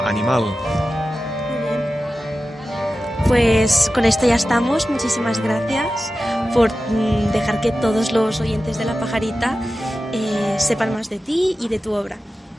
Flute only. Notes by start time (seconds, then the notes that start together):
Already playing: D5
0.39 D#5
0.64 F5
0.89 G5
1.15 D#5
1.65 D5
2.68 D5
2.94 C5
3.20 D5
3.45 D#5
3.70 F5
3.95 G5
4.20 D5
4.45 D#5
4.69 D5
4.96 A#4
5.21 C5
5.45 D5
5.71 A#5
5.96 A5
6.20 G5
6.45 F5
6.69 D#5
6.96 F5
7.22 F5
7.74 F#5
8.64 D5
8.76 D#5
8.89 D5
9.02 D#5
9.27 F5
9.42 G5
9.54 A5
9.80 G5
9.92 F5
10.04 D#5
10.28 D5
10.42 G5
10.53 F#5
10.78 D5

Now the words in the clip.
Animal. Muy bien. Pues con esto ya estamos. Muchísimas gracias por mm, dejar que todos los oyentes de La Pajarita eh, sepan más de ti y de tu obra.